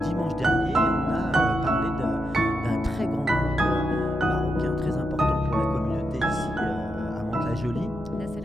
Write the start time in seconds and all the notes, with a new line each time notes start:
Already playing: G#1 G#2 B3 D4 E4 G#5 E6 G#6
0.17 B3 D4 E4
0.45 A0 A1 F#5 F#6
0.75 A3 C4 E4 E5 C6 E6
1.06 A3 C4 E4
1.34 A0 A1 F#5 C#6 F#6
1.67 A3 C#4 E4 E5 C#6 E6
2.02 A3 C#4 E4
2.35 A0 A1 C#6 A6 C#7
2.69 A3 C#4 E4
2.99 A3 C#4 E4
3.27 B0 B1 B5 F#6 B6
3.58 F#3 B3 D#4 G#5 D#6 G#6
3.91 F#3 B3 D#4
4.21 B0 B1 F#5 D#6 F#6
4.55 F#3 B3 D#4
4.88 F#3 B3 D#4
5.19 C#1 C#2 D#5 A5 D#6
5.53 E3 A3 E4 C#5 A5 C#6
5.88 E3 A3 E4
6.22 C#1 C#2 G#5 E6 G#6
6.57 E3 A3 E4 F#5 F#6
6.97 E3 A3 E4
7.33 B0 B1 E5 B5 E6
7.75 E3 G#3 E4
8.12 E3 G#3 E4